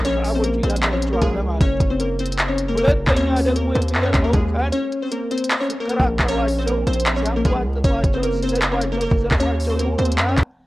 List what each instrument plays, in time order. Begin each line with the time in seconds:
Already playing: 808-style bass A#1
0.05 synth pluck C#4 C#5, closed hi-hat
0.25 open hi-hat
0.35 synth pluck C4 C5
0.44 synth pluck A#3 A#4, closed hi-hat
0.63 808-style bass A#1, synth pluck C4 C5, closed hi-hat
0.70 closed hi-hat
0.76 closed hi-hat
0.83 clap, closed hi-hat
0.93 synth pluck C#4 C#5
1.02 closed hi-hat
1.13 synth pluck A#3 A#4
1.22 808-style bass A#1, synth pluck G#3 G#4, kick, closed hi-hat
1.41 808-style bass C#2
1.61 808-style bass F#1, synth pluck C#4 C#5, kick, closed hi-hat
1.80 808-style bass F#1, kick, closed hi-hat
1.90 synth pluck C4 C5
2.00 synth pluck A#3 A#4, closed hi-hat
2.19 synth pluck C4 C5, closed hi-hat
2.26 closed hi-hat
2.32 closed hi-hat
2.39 clap, closed hi-hat
2.49 synth pluck C#4 C#5
2.58 closed hi-hat
2.69 synth pluck A#3 A#4
2.78 synth pluck A#3 A#4, closed hi-hat
2.88 808-style bass F#1, kick
3.07 808-style bass D#2, kick, clap
3.16 synth pluck C#4 C#5, closed hi-hat
3.36 open hi-hat
3.46 synth pluck C4 C5
3.56 synth pluck A#3 A#4, closed hi-hat
3.75 808-style bass D#2, synth pluck C4 C5, closed hi-hat
3.82 closed hi-hat
3.88 closed hi-hat
3.95 808-style bass F#2, clap, closed hi-hat
4.05 synth pluck C#4 C#5
4.14 808-style bass D#2, kick, clap, closed hi-hat
4.24 synth pluck A#3 A#4
4.33 808-style bass D#2, synth pluck G#3 G#4, kick, closed hi-hat
4.72 synth pluck C#4 C#5, closed hi-hat
4.92 closed hi-hat
5.02 synth pluck C4 C5
5.11 synth pluck A#3 A#4, closed hi-hat
5.31 synth pluck C4 C5, closed hi-hat
5.38 closed hi-hat
5.44 closed hi-hat
5.50 clap, closed hi-hat
5.60 synth pluck C#4 C#5
5.70 closed hi-hat
5.80 synth pluck A#3 A#4
5.89 synth pluck A#3 A#4, closed hi-hat
6.00 808-style bass A#1, kick
6.19 808-style bass A#1, kick, clap
6.28 synth pluck C#4 C#5, closed hi-hat
6.48 open hi-hat
6.58 synth pluck C4 C5
6.67 synth pluck A#3 A#4, closed hi-hat
6.87 808-style bass A#1, synth pluck C4 C5, closed hi-hat
6.93 closed hi-hat
7.00 closed hi-hat
7.06 clap, closed hi-hat
7.17 synth pluck C#4 C#5
7.26 closed hi-hat
7.36 synth pluck A#3 A#4
7.45 808-style bass A#1, synth pluck G#3 G#4, kick, closed hi-hat
7.65 808-style bass C#2
7.84 808-style bass F#1, synth pluck C#4 C#5, kick, closed hi-hat
8.04 808-style bass F#1, kick, closed hi-hat
8.14 synth pluck C4 C5
8.23 synth pluck A#3 A#4, closed hi-hat
8.43 synth pluck C4 C5, closed hi-hat
8.49 closed hi-hat
8.56 closed hi-hat
8.62 clap, closed hi-hat
8.72 synth pluck C#4 C#5
8.82 closed hi-hat
8.92 synth pluck A#3 A#4
9.01 synth pluck A#3 A#4, closed hi-hat
9.11 808-style bass F#1, kick
9.31 808-style bass D#2, kick, clap
9.40 synth pluck C#4 C#5, closed hi-hat
9.60 open hi-hat
9.70 synth pluck C4 C5
9.79 synth pluck A#3 A#4, closed hi-hat
9.98 808-style bass D#2, synth pluck C4 C5, closed hi-hat
10.05 closed hi-hat
10.12 closed hi-hat
10.18 808-style bass F#2, clap, closed hi-hat
10.29 synth pluck C#4 C#5
10.38 808-style bass D#2, kick, clap, closed hi-hat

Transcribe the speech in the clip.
ሰሓቦቹ እያላቸው አለ ማለት ነው። ሁለተኛ ደግሞ የሚገርመው ቀን ሲከራከሯቸው ሲያንጓጥጧቸው ሲሰድቧቸው ሲዘልፏቸው ይውሉና